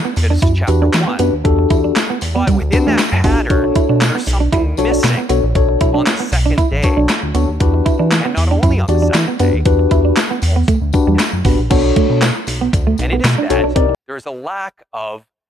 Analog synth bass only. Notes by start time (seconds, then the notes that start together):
0.17 E2
0.42 F#2
0.68 E2
0.94 E3
1.19 F#2
1.33 D#2
1.45 E2
1.71 E2
2.22 E2
2.61 D2
2.87 E2
3.12 F#2
3.24 A1
3.38 A#1
3.50 B1
3.89 B2
4.27 B1
4.53 D2
4.78 B1
5.04 B2
5.30 B1
5.43 A#1
5.55 B1
5.81 B1
6.32 B1
6.71 A1
6.97 B1
7.23 D2
7.35 D2
7.48 D#2
7.60 E2
8.00 E3
8.37 E2
8.63 F#2
8.88 E2
9.14 E3
9.40 F#2
9.53 D#2
9.66 E2
9.91 E2
10.42 E2
10.82 D2
11.07 E2
11.33 F#2
11.45 A1
11.58 A#1
11.71 B1
12.10 B2
12.47 B1
12.73 D2
12.99 B1
13.24 B2
13.50 B1
13.64 B1
13.76 C2